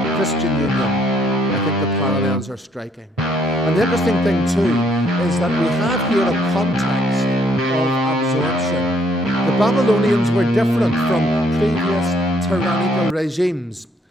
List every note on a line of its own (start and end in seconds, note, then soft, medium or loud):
0.04 0.66 D#2 loud
0.68 1.50 C2 loud
1.51 2.33 G2 loud
3.19 3.80 D#2 loud
3.81 4.63 F2 loud
4.64 5.05 A#2 loud
5.06 5.47 F2 loud
5.47 5.88 D#2 loud
5.88 6.08 C2 medium
6.09 6.30 D#2 loud
6.31 6.72 F2 loud
6.73 7.56 C2 loud
7.57 8.40 C3 medium
8.41 9.23 F2 loud
9.25 10.07 C2 loud
10.07 10.90 A#2 loud
10.91 11.74 D#2 loud
11.75 12.58 F2 loud
12.60 13.10 C2 loud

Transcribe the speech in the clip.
Christian union. I think the parallels are striking. And the interesting thing, too, is that we have here a context of absorption. The Babylonians were different from previous tyrannical regimes.